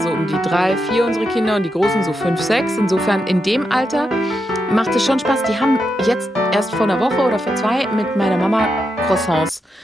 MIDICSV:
0, 0, Header, 1, 2, 480
1, 0, Start_track
1, 0, Key_signature, 1, "major"
1, 0, Tempo, 753769
1, 1166, Time_signature, 6, 3, 24, 8
1, 3098, Tempo, 744417
1, 6081, End_track
2, 0, Start_track
2, 0, Title_t, "Grand piano"
2, 0, Program_c, 0, 0
2, 0, Note_on_c, 0, 57, 63
2, 0, Note_on_c, 0, 64, 69
2, 92, Note_on_c, 0, 55, 67
2, 93, Note_off_c, 0, 57, 0
2, 124, Note_off_c, 0, 64, 0
2, 208, Note_off_c, 0, 55, 0
2, 208, Note_on_c, 0, 54, 61
2, 211, Note_on_c, 0, 66, 74
2, 325, Note_off_c, 0, 54, 0
2, 325, Note_on_c, 0, 52, 58
2, 358, Note_off_c, 0, 66, 0
2, 440, Note_on_c, 0, 67, 79
2, 443, Note_off_c, 0, 52, 0
2, 443, Note_on_c, 0, 50, 65
2, 560, Note_off_c, 0, 67, 0
2, 566, Note_on_c, 0, 71, 77
2, 682, Note_off_c, 0, 71, 0
2, 683, Note_on_c, 0, 64, 70
2, 800, Note_off_c, 0, 64, 0
2, 802, Note_on_c, 0, 66, 73
2, 920, Note_off_c, 0, 66, 0
2, 922, Note_on_c, 0, 67, 74
2, 1072, Note_off_c, 0, 67, 0
2, 1141, Note_off_c, 0, 50, 0
2, 1162, Note_on_c, 0, 69, 86
2, 1164, Note_on_c, 0, 49, 66
2, 1313, Note_off_c, 0, 69, 0
2, 1405, Note_on_c, 0, 66, 70
2, 1516, Note_off_c, 0, 49, 0
2, 1524, Note_on_c, 0, 52, 60
2, 1556, Note_off_c, 0, 66, 0
2, 1643, Note_off_c, 0, 52, 0
2, 1647, Note_on_c, 0, 55, 59
2, 1647, Note_on_c, 0, 64, 66
2, 1766, Note_off_c, 0, 55, 0
2, 1769, Note_on_c, 0, 57, 55
2, 1798, Note_off_c, 0, 64, 0
2, 1887, Note_off_c, 0, 57, 0
2, 1891, Note_on_c, 0, 62, 68
2, 1892, Note_on_c, 0, 54, 62
2, 2243, Note_off_c, 0, 54, 0
2, 2262, Note_on_c, 0, 55, 57
2, 2375, Note_off_c, 0, 55, 0
2, 2385, Note_on_c, 0, 57, 56
2, 2496, Note_off_c, 0, 57, 0
2, 2500, Note_on_c, 0, 59, 59
2, 2593, Note_off_c, 0, 62, 0
2, 2614, Note_off_c, 0, 59, 0
2, 2616, Note_on_c, 0, 55, 63
2, 2617, Note_on_c, 0, 67, 77
2, 2619, Note_on_c, 0, 64, 66
2, 2734, Note_off_c, 0, 64, 0
2, 2739, Note_on_c, 0, 69, 54
2, 2765, Note_off_c, 0, 55, 0
2, 2766, Note_off_c, 0, 67, 0
2, 2851, Note_off_c, 0, 69, 0
2, 2860, Note_on_c, 0, 54, 58
2, 2861, Note_on_c, 0, 67, 61
2, 2861, Note_on_c, 0, 69, 68
2, 2976, Note_off_c, 0, 67, 0
2, 2984, Note_on_c, 0, 66, 61
2, 3008, Note_off_c, 0, 54, 0
2, 3009, Note_off_c, 0, 69, 0
2, 3097, Note_off_c, 0, 66, 0
2, 3098, Note_on_c, 0, 55, 58
2, 3101, Note_on_c, 0, 64, 62
2, 3102, Note_on_c, 0, 71, 70
2, 3217, Note_off_c, 0, 64, 0
2, 3227, Note_on_c, 0, 62, 55
2, 3248, Note_off_c, 0, 55, 0
2, 3251, Note_off_c, 0, 71, 0
2, 3340, Note_off_c, 0, 62, 0
2, 3347, Note_on_c, 0, 60, 58
2, 3347, Note_on_c, 0, 72, 75
2, 3350, Note_on_c, 0, 57, 61
2, 3460, Note_off_c, 0, 72, 0
2, 3470, Note_on_c, 0, 76, 75
2, 3496, Note_off_c, 0, 57, 0
2, 3581, Note_on_c, 0, 57, 59
2, 3582, Note_off_c, 0, 76, 0
2, 3582, Note_on_c, 0, 69, 74
2, 3698, Note_off_c, 0, 69, 0
2, 3699, Note_on_c, 0, 71, 74
2, 3730, Note_off_c, 0, 57, 0
2, 3817, Note_off_c, 0, 71, 0
2, 3823, Note_on_c, 0, 55, 58
2, 3824, Note_on_c, 0, 72, 72
2, 3972, Note_off_c, 0, 55, 0
2, 3973, Note_off_c, 0, 72, 0
2, 4044, Note_off_c, 0, 60, 0
2, 4057, Note_on_c, 0, 74, 83
2, 4060, Note_on_c, 0, 54, 64
2, 4060, Note_on_c, 0, 57, 65
2, 4208, Note_off_c, 0, 74, 0
2, 4211, Note_off_c, 0, 54, 0
2, 4299, Note_on_c, 0, 52, 57
2, 4300, Note_on_c, 0, 71, 74
2, 4412, Note_off_c, 0, 57, 0
2, 4427, Note_on_c, 0, 59, 62
2, 4449, Note_off_c, 0, 52, 0
2, 4450, Note_off_c, 0, 71, 0
2, 4542, Note_off_c, 0, 59, 0
2, 4543, Note_on_c, 0, 54, 61
2, 4543, Note_on_c, 0, 60, 63
2, 4544, Note_on_c, 0, 69, 67
2, 4659, Note_off_c, 0, 60, 0
2, 4662, Note_on_c, 0, 62, 57
2, 4691, Note_off_c, 0, 54, 0
2, 4691, Note_off_c, 0, 69, 0
2, 4775, Note_on_c, 0, 59, 67
2, 4776, Note_on_c, 0, 55, 63
2, 4778, Note_off_c, 0, 62, 0
2, 4778, Note_on_c, 0, 67, 75
2, 4925, Note_off_c, 0, 55, 0
2, 5014, Note_on_c, 0, 57, 64
2, 5124, Note_off_c, 0, 59, 0
2, 5143, Note_on_c, 0, 60, 62
2, 5163, Note_off_c, 0, 57, 0
2, 5256, Note_off_c, 0, 60, 0
2, 5257, Note_on_c, 0, 62, 67
2, 5261, Note_on_c, 0, 59, 61
2, 5373, Note_off_c, 0, 62, 0
2, 5374, Note_on_c, 0, 64, 61
2, 5408, Note_off_c, 0, 59, 0
2, 5472, Note_off_c, 0, 67, 0
2, 5491, Note_off_c, 0, 64, 0
2, 5497, Note_on_c, 0, 69, 67
2, 5501, Note_on_c, 0, 38, 77
2, 5503, Note_on_c, 0, 57, 69
2, 5613, Note_off_c, 0, 69, 0
2, 5620, Note_on_c, 0, 76, 59
2, 5648, Note_off_c, 0, 38, 0
2, 5735, Note_off_c, 0, 76, 0
2, 5747, Note_on_c, 0, 74, 65
2, 5750, Note_on_c, 0, 40, 74
2, 5859, Note_off_c, 0, 74, 0
2, 5864, Note_on_c, 0, 73, 66
2, 5895, Note_off_c, 0, 40, 0
2, 5977, Note_off_c, 0, 73, 0
2, 5980, Note_on_c, 0, 71, 65
2, 5981, Note_on_c, 0, 42, 78
2, 6081, Note_off_c, 0, 42, 0
2, 6081, Note_off_c, 0, 57, 0
2, 6081, Note_off_c, 0, 71, 0
2, 6081, End_track
0, 0, End_of_file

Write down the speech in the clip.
so um die drei, vier unsere Kinder und die Großen so fünf, sechs. Insofern in dem Alter macht es schon Spaß. Die haben jetzt erst vor einer Woche oder vor zwei mit meiner Mama Croissants